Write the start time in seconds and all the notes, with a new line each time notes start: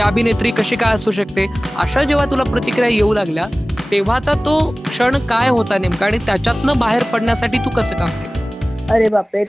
0.04 G1 D3 G3 B3 F#4, kick, closed hi-hat
0.22 closed hi-hat
0.31 G1 D3 G3 B3 A4, kick, closed hi-hat
0.48 snare, closed hi-hat
0.58 snare, clap, closed hi-hat
0.75 muted fingered electric bass stroke, closed hi-hat
0.85 G1, kick, open hi-hat
1.02 closed hi-hat
1.12 closed hi-hat
1.29 muted fingered electric bass stroke, closed hi-hat
1.38 D2 B5, closed hi-hat
1.55 kick, closed hi-hat
1.64 B4 F#5, snare, clap, closed hi-hat
1.82 B1 A4, kick, closed hi-hat
1.92 C2 B4 F#5, closed hi-hat
2.09 C#2 D5, closed hi-hat
2.18 D2 D3 A3 C#4 F#4, kick, closed hi-hat
2.36 closed hi-hat
2.45 D2 D3 A3 C#4 D#4, kick, closed hi-hat
2.53 E4
2.62 snare, closed hi-hat
2.72 snare, clap, closed hi-hat
2.90 muted fingered electric bass stroke, closed hi-hat
2.99 C#2, kick, open hi-hat
3.16 closed hi-hat
3.26 closed hi-hat
3.43 muted fingered electric bass stroke, closed hi-hat
3.52 A1, kick, closed hi-hat
3.69 kick, closed hi-hat
3.79 snare, clap, closed hi-hat
3.96 closed hi-hat
4.06 F#1, kick, closed hi-hat
4.23 F#1, closed hi-hat
4.32 G1 D3 G3 B3 F#4, kick, closed hi-hat
4.50 closed hi-hat
4.60 G1, kick, closed hi-hat
4.77 G4, closed hi-hat
4.86 A4, snare, clap, closed hi-hat
5.03 muted fingered electric bass stroke, closed hi-hat
5.13 A1 B4, kick, open hi-hat
5.30 G4, closed hi-hat
5.40 A2 E3 A3 C#4 G4, closed hi-hat
5.57 G2, closed hi-hat
5.67 closed hi-hat
5.84 A1, kick, closed hi-hat
5.93 snare, clap, closed hi-hat
6.10 F#1, kick, closed hi-hat
6.20 G1, snare, open hi-hat
6.37 G#1, closed hi-hat
6.47 A1 E3 A3 C#4 F#4, kick, closed hi-hat, crash
6.54 G4
6.64 closed hi-hat
6.74 kick, closed hi-hat
6.90 snare, closed hi-hat
7.00 E5, snare, clap, closed hi-hat
7.18 closed hi-hat
7.27 F#1 F#5, kick, open hi-hat
7.45 closed hi-hat
7.54 G1 E3 A#3 D4 G4 G5, closed hi-hat
7.71 A#1, closed hi-hat
7.81 E3 A#3 D4 G4 E5, kick, closed hi-hat
7.98 A1, kick, closed hi-hat
8.07 G1, snare, clap, closed hi-hat
8.25 closed hi-hat
8.35 B1 F#3 B3 D4 A4, kick, closed hi-hat
8.52 closed hi-hat
8.61 B1, kick, closed hi-hat
8.78 closed hi-hat
8.88 kick, closed hi-hat
9.05 snare, closed hi-hat